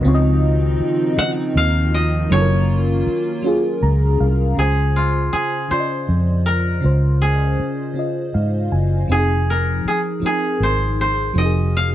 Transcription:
Already playing: F#4 D#5
0.02 C#2 C#3 D#3 F3 C4 D#4
0.06 F4 C#5
0.15 D#5
0.80 muted fingered electric bass stroke
1.16 C#3 F3 C4 F#5, muted fingered electric bass stroke
1.22 D#5
1.56 D#2 F5
1.94 D#5
2.30 F#1 F#3 A#3 C#4 F4 C#5
2.35 A4
2.41 A#4
3.07 muted fingered electric bass stroke
3.42 F#3 C#4 F4
3.47 G#4
3.83 C#2 A#5
4.20 C2 F5
4.54 C#2 C#3 C#4 F4
4.59 G#4 C5
4.96 F4
5.33 G#4, muted fingered electric bass stroke
5.68 C#3 C#4 F4 C5, muted fingered electric bass stroke
5.73 D5
5.80 D#5
6.09 F2
6.46 A#4
6.80 C#3 C#4 F4
6.85 C#2 C5
7.22 G#4
7.60 muted fingered electric bass stroke
7.94 C#3 C#4 F4
7.99 D#5
8.34 G#2 F5
8.72 F#1 G#5
9.08 F1 F3 C4 D#4 G#4
9.13 F#4
9.19 G#4
9.50 A#4
9.85 G#4, muted fingered electric bass stroke
10.20 F3 C4 D#4, muted fingered electric bass stroke
10.25 G#4 A#4
10.60 G#1 C5
11.01 C5
11.34 F1 F3 C4 D#4
11.38 F#4 D#5
11.45 G#4
11.77 F5

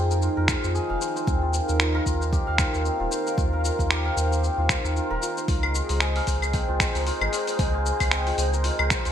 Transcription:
Already playing: F2 C4 D#4 F4 G#4 A#4 C5 F5
0.11 A#4, shaker
0.22 F4, shaker
0.37 F2 A#4
0.48 finger snap, kick, shaker
0.63 F2 C5, shaker
0.75 G#4, shaker
0.90 F1 F5
1.01 C5, shaker
1.16 C5, shaker
1.27 D#2 C4 A#4 F5, kick, shaker
1.42 F4
1.53 C5, shaker
1.68 D#2 A#4, shaker
1.80 F4, finger snap, shaker
1.95 A#4
2.06 D#2 F4, kick, shaker
2.21 C5, shaker
2.32 G4, kick, shaker
2.47 D#2 F5
2.58 C5, finger snap, kick, shaker
2.73 D#2 C5, shaker
2.84 C4, shaker
3.00 D#1 F4
3.11 C5, shaker
3.26 A#4, shaker
3.37 D#2 F4, kick, shaker
3.53 A#4
3.64 F4, shaker
3.79 D#2 C5, kick, shaker
3.90 G4, finger snap, shaker
4.05 F5
4.16 D#2 C5, shaker
4.31 C5, shaker
4.43 C4, shaker
4.58 D#2 F4
4.69 C5, finger snap, kick, shaker
4.84 D#2 A#4, shaker
4.96 F4, shaker
5.11 D#1 A#4
5.22 F4, shaker
5.37 C5, shaker
5.48 C#2 F4 G#4 C5 D#5, kick, open hi-hat, shaker
5.63 A#4, claves
5.74 F4, shaker
5.89 C#2 C5, open hi-hat, shaker
6.00 G#4, finger snap, open hi-hat, shaker
6.16 F5, open hi-hat
6.27 C#2 C5, kick, open hi-hat, shaker
6.42 C5, claves, shaker
6.53 C4, kick, open hi-hat, shaker
6.68 C#2 F4
6.80 C5, finger snap, kick, open hi-hat, shaker
6.95 C#2 A#4, open hi-hat, shaker
7.06 F4, open hi-hat, shaker
7.21 G#1 A#4, claves
7.33 F4, open hi-hat, shaker
7.47 C5, open hi-hat, shaker
7.59 C#2 G#4, kick, open hi-hat, shaker
7.74 F5
7.86 C5, shaker
8.00 C#2 C5, kick, open hi-hat, claves, shaker
8.11 C4, finger snap, open hi-hat, shaker
8.27 F4, open hi-hat
8.38 C#2 C5, open hi-hat, shaker
8.54 A#4, shaker
8.64 F4, open hi-hat, shaker
8.79 C#2 A#4, claves
8.90 F4, finger snap, kick, open hi-hat, shaker
9.05 C#2 C5, open hi-hat, shaker

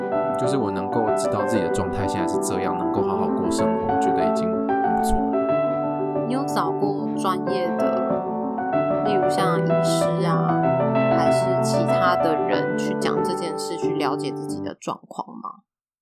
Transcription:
Already playing: G3 B3 B4
0.12 D4 E5
0.29 B3
0.44 G3 D5
0.60 D4
0.76 B3
0.92 D4 F#5
1.07 G3 E5
1.24 B3 D5
1.39 D4 C5
1.55 B3 B4
1.70 G3
1.86 B3
2.02 D4
2.17 E4
2.33 G3
2.49 B3
2.65 D4
2.81 E4
2.97 G3
3.13 A3
3.28 C4
3.44 E4
3.59 A3 C#5
3.75 A3
3.89 C#4 F#5
4.05 G4
4.20 A3 E5
4.37 A3
4.53 C#4
4.69 G4 G5
4.84 A3 F#5
5.00 A3
5.17 C#4
5.33 G4 E5
5.49 D3 E5
5.66 B3
5.83 D4
5.99 G4
6.15 D3 D5
6.32 B3
6.49 D4
6.65 G4
6.81 D3
6.98 A3
7.15 D4
7.31 F#4
7.47 F#3 C5
7.63 A3
7.79 C4 E5
7.94 F#4
8.10 F#3 D5
8.26 A3
8.42 C4
8.58 F#4 F#5
8.73 D3 E5
8.90 F#3 D5
9.05 B3 F#5
9.22 F#4 D5
9.38 E3 B4
9.55 G3
9.70 B3 E5
9.86 E4
10.01 E3 D5
10.18 G3
10.33 B3
10.49 E4 F#5
10.63 C3 E5
10.79 A3 D5
10.95 C4 E5
11.11 E4 F#5
11.26 C3 E5
11.42 F#3
11.57 A3
11.73 D4 D5
11.88 B3 E5
12.05 B3
12.20 D4 D5
12.37 G4
12.53 D3 B4
12.69 A3
12.85 D4
13.01 F#4 A4
13.17 G3 D4 G4 A4
13.82 D3 G4
14.48 G2

